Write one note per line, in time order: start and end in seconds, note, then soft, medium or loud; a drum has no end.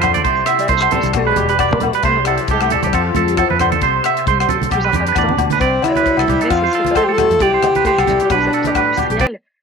0.00 0.25 F2 medium
0.00 0.25 D3 medium
0.00 0.48 C4 medium
0.00 0.23 F4 medium
0.00 0.70 A4 medium
0.00 0.13 C5 medium
0.00 cross-stick medium
0.00 closed hi-hat medium
0.00 low conga medium
0.00 low agogo medium
0.14 0.24 D5 medium
0.14 closed hi-hat medium
0.14 high conga medium
0.24 0.42 C2 medium
0.24 1.12 C3 medium
0.24 0.93 G4 medium
0.24 0.46 C5 medium
0.24 kick medium
0.24 closed hi-hat soft
0.46 1.13 E4 medium
0.46 0.68 E5 medium
0.46 cross-stick medium
0.46 closed hi-hat medium
0.46 low agogo medium
0.59 closed hi-hat medium
0.68 0.86 C2 medium
0.68 0.80 C5 medium
0.68 kick medium
0.68 closed hi-hat medium
0.72 1.16 A4 medium
0.81 0.91 C5 medium
0.81 cross-stick medium
0.81 low agogo medium
0.91 1.82 G3 medium
0.91 1.13 G4 medium
0.91 1.13 A4 medium
0.91 closed hi-hat soft
0.91 low conga medium
1.03 1.12 C2 medium
1.03 closed hi-hat medium
1.03 high conga medium
1.13 1.31 B1 loud
1.13 2.02 B2 medium
1.13 1.81 G4 medium
1.13 muted clean electric guitar stroke medium
1.13 kick medium
1.13 cross-stick medium
1.13 closed hi-hat soft
1.13 low agogo medium
1.27 1.36 B4 medium
1.36 1.73 E1 loud
1.36 1.49 G4 medium
1.36 muted steel-string acoustic guitar stroke medium
1.36 closed hi-hat medium
1.36 high conga medium
1.36 low conga medium
1.49 1.59 B4 medium
1.49 closed hi-hat soft
1.59 2.01 B4 medium
1.59 1.81 D5 medium
1.59 kick medium
1.59 cross-stick medium
1.59 closed hi-hat soft
1.59 low agogo medium
1.71 1.89 B1 medium
1.71 high conga medium
1.80 muted steel-string acoustic guitar stroke medium
1.80 closed hi-hat soft
1.80 low conga medium
1.80 low agogo medium
1.93 2.04 B4 medium
1.93 closed hi-hat medium
2.03 2.37 C2 medium
2.03 2.91 C3 medium
2.03 2.71 G4 medium
2.03 2.26 C5 medium
2.03 kick medium
2.03 closed hi-hat soft
2.25 2.91 E4 medium
2.25 2.48 A4 medium
2.25 cross-stick medium
2.25 closed hi-hat soft
2.25 low agogo medium
2.38 closed hi-hat soft
2.48 2.74 C2 medium
2.48 2.62 G4 loud
2.48 4.73 A4 medium
2.48 kick medium
2.48 closed hi-hat soft
2.61 2.71 G4 medium
2.61 cross-stick medium
2.61 low agogo medium
2.70 2.94 G3 medium
2.70 2.92 G4 medium
2.70 2.83 A4 medium
2.70 closed hi-hat soft
2.70 low conga medium
2.83 2.92 C2 medium
2.83 2.93 G4 medium
2.83 closed hi-hat medium
2.83 high conga medium
2.93 3.10 F2 loud
2.93 3.37 F3 medium
2.93 3.80 F4 medium
2.93 3.15 A4 medium
2.93 kick medium
2.93 cross-stick medium
2.93 closed hi-hat soft
2.93 low agogo medium
3.15 3.42 F2 medium
3.15 4.05 C4 medium
3.15 3.37 A4 medium
3.15 closed hi-hat medium
3.15 high conga medium
3.15 low conga medium
3.28 closed hi-hat soft
3.37 3.59 E3 medium
3.37 3.50 A4 medium
3.37 kick medium
3.37 cross-stick medium
3.37 closed hi-hat soft
3.37 low agogo medium
3.50 3.82 F2 medium
3.50 3.60 B4 medium
3.50 high conga medium
3.59 3.82 D3 medium
3.59 3.71 C5 medium
3.59 cross-stick medium
3.59 closed hi-hat medium
3.59 low conga medium
3.59 low agogo medium
3.72 3.82 A4 medium
3.72 closed hi-hat soft
3.72 high conga medium
3.81 3.99 C2 medium
3.81 4.47 C3 medium
3.81 4.69 G4 medium
3.81 4.04 C5 medium
3.81 kick medium
3.81 closed hi-hat medium
4.04 4.27 E5 medium
4.04 muted steel-string acoustic guitar stroke medium
4.04 cross-stick medium
4.04 closed hi-hat soft
4.04 low agogo medium
4.17 closed hi-hat medium
4.26 4.44 C2 medium
4.26 4.39 C5 medium
4.26 muted steel-string acoustic guitar stroke medium
4.26 kick medium
4.26 closed hi-hat soft
4.40 4.49 C5 medium
4.40 cross-stick medium
4.40 low agogo medium
4.48 4.69 C3 medium
4.48 4.71 A4 medium
4.48 closed hi-hat soft
4.48 high conga medium
4.48 low conga medium
4.61 4.69 C2 medium
4.61 closed hi-hat medium
4.61 high conga medium
4.70 4.89 B1 medium
4.70 5.58 G4 medium
4.70 4.83 G4 medium
4.70 muted steel-string acoustic guitar stroke medium
4.70 kick medium
4.70 cross-stick medium
4.70 closed hi-hat medium
4.70 low agogo medium
4.84 4.94 B4 medium
4.92 5.14 F2 medium
4.92 5.58 D4 medium
4.92 5.07 G4 medium
4.92 closed hi-hat medium
4.92 high conga medium
4.92 low conga medium
5.07 5.17 B4 medium
5.07 closed hi-hat medium
5.15 5.36 E2 medium
5.15 5.37 A2 medium
5.15 5.39 D5 medium
5.15 kick medium
5.15 cross-stick medium
5.15 closed hi-hat medium
5.15 low agogo medium
5.29 high conga medium
5.37 5.58 D2 medium
5.37 5.60 B2 medium
5.37 closed hi-hat medium
5.37 low conga medium
5.37 low agogo medium
5.50 5.61 B4 medium
5.50 closed hi-hat soft
5.50 high conga medium
5.60 5.78 C2 medium
5.60 6.48 C3 medium
5.60 5.86 C4 medium
5.60 6.48 C5 medium
5.60 5.82 D5 medium
5.60 kick medium
5.60 closed hi-hat soft
5.82 6.51 E4 medium
5.82 cross-stick medium
5.82 closed hi-hat soft
5.82 high conga medium
5.82 low agogo medium
5.96 6.17 B4 medium
5.96 closed hi-hat soft
5.96 high conga medium
6.06 6.27 G3 medium
6.06 kick medium
6.06 closed hi-hat soft
6.17 6.25 C2 medium
6.17 6.29 A4 medium
6.17 cross-stick medium
6.17 low agogo medium
6.28 6.37 C2 medium
6.28 6.51 G3 medium
6.28 6.41 G4 medium
6.28 kick soft
6.28 closed hi-hat soft
6.28 low conga medium
6.41 6.62 A4 medium
6.41 closed hi-hat soft
6.50 6.67 F2 medium
6.50 7.37 F3 medium
6.50 7.18 C4 medium
6.50 6.95 F4 medium
6.50 kick medium
6.50 cross-stick medium
6.50 closed hi-hat soft
6.50 low agogo medium
6.64 6.73 C5 medium
6.73 6.95 A4 medium
6.73 closed hi-hat soft
6.85 closed hi-hat soft
6.85 high conga medium
6.95 7.38 F4 medium
6.95 7.06 A4 medium
6.95 7.08 C5 medium
6.95 kick medium
6.95 cross-stick medium
6.95 closed hi-hat soft
6.95 low agogo medium
7.05 7.14 G4 medium
7.09 7.18 A4 medium
7.13 7.44 A4 loud
7.18 7.38 A3 medium
7.18 7.39 C4 medium
7.18 cross-stick medium
7.18 closed hi-hat soft
7.18 high conga medium
7.18 low conga medium
7.18 low agogo medium
7.30 7.40 F2 medium
7.30 closed hi-hat medium
7.39 7.57 C2 medium
7.39 8.27 C3 medium
7.39 7.83 E4 medium
7.39 7.86 G4 loud
7.39 7.53 D5 medium
7.39 kick medium
7.39 closed hi-hat medium
7.54 7.75 C5 medium
7.63 cross-stick medium
7.63 closed hi-hat soft
7.63 high conga medium
7.63 low agogo medium
7.75 7.85 B4 medium
7.75 closed hi-hat soft
7.75 high conga medium
7.84 8.07 E4 medium
7.84 8.36 G4 medium
7.84 7.97 C5 medium
7.84 kick medium
7.84 closed hi-hat soft
7.98 8.05 C2 medium
7.98 8.19 A4 medium
7.98 cross-stick medium
7.98 low agogo medium
8.07 8.17 C2 medium
8.07 9.27 G3 medium
8.07 8.28 E4 medium
8.07 kick medium
8.07 closed hi-hat soft
8.07 low conga medium
8.20 8.30 G4 medium
8.20 closed hi-hat medium
8.30 8.47 B1 loud
8.30 8.74 B2 medium
8.30 9.17 B4 medium
8.30 8.52 B4 medium
8.30 kick medium
8.30 cross-stick medium
8.30 closed hi-hat soft
8.30 low agogo soft
8.35 8.99 D4 medium
8.53 8.65 A4 medium
8.53 closed hi-hat soft
8.64 8.76 G4 medium
8.64 closed hi-hat medium
8.64 high conga medium
8.75 8.97 A2 medium
8.75 8.97 B4 medium
8.75 kick medium
8.75 cross-stick medium
8.75 closed hi-hat soft
8.75 low agogo medium
8.97 9.20 B2 medium
8.97 9.10 G4 medium
8.97 closed hi-hat soft
8.97 high conga soft
8.97 low conga medium
8.97 low agogo medium
9.10 9.19 B1 medium
9.10 9.20 G4 medium
9.10 closed hi-hat soft
9.19 9.27 C2 medium
9.19 9.27 C3 medium
9.19 9.27 C4 medium
9.19 9.27 C5 medium
9.19 9.27 D5 medium
9.19 kick medium
9.19 closed hi-hat soft